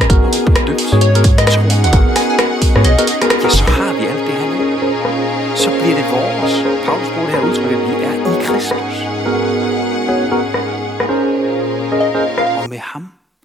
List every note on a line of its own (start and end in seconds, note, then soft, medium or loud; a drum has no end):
0.00 0.08 G#1 medium
0.00 3.72 B3 medium
0.00 12.66 C#4 medium
0.00 3.72 D#4 medium
0.00 12.66 D#4 medium
0.00 3.72 F#4 medium
0.00 12.66 G#4 medium
0.00 1.68 A#4 medium
0.00 cross-stick medium
0.00 closed hi-hat soft
0.10 0.21 G#1 loud
0.10 0.89 B3 medium
0.10 0.89 F#4 medium
0.10 0.89 G#4 medium
0.10 0.89 A#4 loud
0.10 kick loud
0.10 closed hi-hat medium
0.33 open hi-hat loud
0.47 kick loud
0.56 cross-stick loud
0.56 closed hi-hat medium
0.78 open hi-hat loud
0.92 1.85 G#2 medium
0.92 1.07 B3 medium
0.92 1.07 F#4 medium
0.92 1.07 G#4 medium
0.92 1.07 C#5 loud
1.01 1.36 C#5 loud
1.01 3.76 F#5 medium
1.01 closed hi-hat medium
1.15 1.23 B3 loud
1.15 1.23 F#4 medium
1.15 1.23 G#4 medium
1.15 1.23 A#4 loud
1.15 closed hi-hat medium
1.24 kick loud
1.24 open hi-hat loud
1.38 1.44 D#5 medium
1.38 cross-stick medium
1.38 closed hi-hat medium
1.47 1.56 D#5 medium
1.47 cross-stick loud
1.47 closed hi-hat medium
1.70 open hi-hat medium
1.84 1.91 D#2 medium
1.84 1.90 F#5 medium
1.84 closed hi-hat soft
1.93 2.04 G#1 loud
1.93 2.72 B3 medium
1.93 2.72 F#4 medium
1.93 2.72 G#4 medium
1.93 2.72 A#4 medium
1.93 2.02 F#5 medium
1.93 kick loud
1.93 closed hi-hat medium
2.16 2.25 G#5 medium
2.16 cross-stick medium
2.16 open hi-hat loud
2.30 2.36 G#5 medium
2.39 cross-stick loud
2.39 closed hi-hat medium
2.62 kick medium
2.62 open hi-hat loud
2.75 2.86 G#2 medium
2.75 2.90 B3 medium
2.75 2.90 F#4 medium
2.75 2.90 G#4 medium
2.75 2.90 C#5 loud
2.75 cross-stick medium
2.84 2.96 B1 medium
2.84 2.96 D#5 medium
2.84 closed hi-hat medium
2.98 3.06 B3 loud
2.98 3.06 F#4 medium
2.98 3.06 G#4 medium
2.98 3.06 A#4 loud
2.98 3.04 D#5 medium
2.98 closed hi-hat medium
3.07 3.16 D#5 medium
3.07 open hi-hat loud
3.21 3.41 B3 medium
3.21 3.41 F#4 medium
3.21 3.41 G#4 medium
3.21 3.41 A#4 medium
3.21 cross-stick medium
3.21 closed hi-hat medium
3.30 cross-stick loud
3.30 closed hi-hat medium
3.44 3.52 B3 loud
3.44 3.52 F#4 medium
3.44 3.52 G#4 medium
3.44 3.52 A#4 loud
3.53 3.64 F#1 medium
3.53 open hi-hat loud
3.67 3.74 B1 medium
3.67 cross-stick medium
3.67 closed hi-hat soft
3.76 7.16 A#2 medium
3.76 4.55 C#4 medium
3.76 7.16 C#4 medium
3.76 7.16 F4 medium
3.76 4.55 G#4 medium
3.76 7.16 G#4 medium
3.76 4.55 A#4 medium
3.76 8.29 A#4 medium
3.76 4.55 C5 medium
3.76 7.16 C5 medium
4.59 4.74 C#4 medium
4.59 4.74 G#4 medium
4.59 4.74 A#4 medium
4.59 4.74 D#5 medium
4.82 4.90 C#4 medium
4.82 4.90 G#4 medium
4.82 4.90 A#4 medium
4.82 4.90 C5 loud
4.86 7.20 F5 medium
5.05 cross-stick medium
5.59 6.39 C#4 medium
5.59 6.39 G#4 medium
5.59 6.39 A#4 medium
5.59 6.39 C5 medium
6.42 6.57 C#4 medium
6.42 6.57 G#4 medium
6.42 6.57 A#4 medium
6.42 6.57 D#5 medium
6.65 6.73 C#4 medium
6.65 6.73 G#4 medium
6.65 6.73 A#4 medium
6.65 6.73 C5 loud
6.88 cross-stick medium
7.20 11.05 G#2 medium
7.20 11.05 B3 medium
7.20 11.05 D#4 medium
7.20 9.01 F#4 medium
7.20 11.05 A#4 medium
7.34 cross-stick medium
7.42 8.22 B3 medium
7.42 8.22 F#4 medium
7.42 8.22 G#4 medium
7.42 8.22 A#4 medium
8.25 8.40 B3 medium
8.25 8.40 F#4 medium
8.25 8.40 G#4 medium
8.25 8.40 C#5 medium
8.25 11.09 F#5 medium
8.48 8.56 B3 medium
8.48 8.56 F#4 medium
8.48 8.56 G#4 medium
8.48 8.56 A#4 loud
8.71 cross-stick medium
9.03 11.07 G#4 medium
9.26 10.05 B3 medium
9.26 10.05 F#4 medium
9.26 10.05 G#4 medium
9.26 10.05 A#4 medium
10.08 10.23 B3 medium
10.08 10.23 F#4 medium
10.08 10.23 G#4 medium
10.08 10.23 C#5 medium
10.31 10.39 B3 medium
10.31 10.39 F#4 medium
10.31 10.39 G#4 medium
10.31 10.39 A#4 loud
10.54 cross-stick medium
11.00 cross-stick medium
11.09 12.66 A#2 medium
11.09 11.88 C#4 medium
11.09 12.66 C#4 medium
11.09 12.66 F4 medium
11.09 11.88 G#4 medium
11.09 12.66 G#4 medium
11.09 12.66 A#4 medium
11.09 11.88 A#4 medium
11.09 11.88 C5 medium
11.09 12.66 C5 medium
11.39 12.66 F5 medium
11.92 12.07 C#4 medium
11.92 12.07 G#4 medium
11.92 12.07 A#4 medium
11.92 12.07 D#5 medium
12.00 12.35 D#5 loud
12.14 12.22 C#4 medium
12.14 12.22 G#4 medium
12.14 12.22 A#4 medium
12.14 12.22 C5 loud
12.38 12.43 F5 medium
12.38 cross-stick medium
12.46 12.55 F5 medium